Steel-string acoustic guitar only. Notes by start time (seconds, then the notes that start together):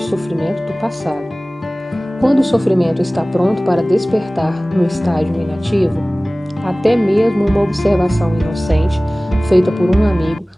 0.07 D3
0.38 D4
0.69 F4
1.00 G4
1.31 F4
1.62 D4
1.92 A3
2.24 D4
2.52 C3
2.84 G3
3.14 C4
3.44 G4
3.76 C4
4.08 G3
4.38 E3
4.71 G3
5.01 F2
5.34 G3
5.65 A#2
5.95 C3
6.25 D3
6.56 C4
6.87 F4
7.17 F4
7.47 D3 F4
7.78 F4
8.08 A3
8.40 D4
8.69 A2
9.31 A3 F4
9.63 F4
9.93 D3 F4
10.24 F4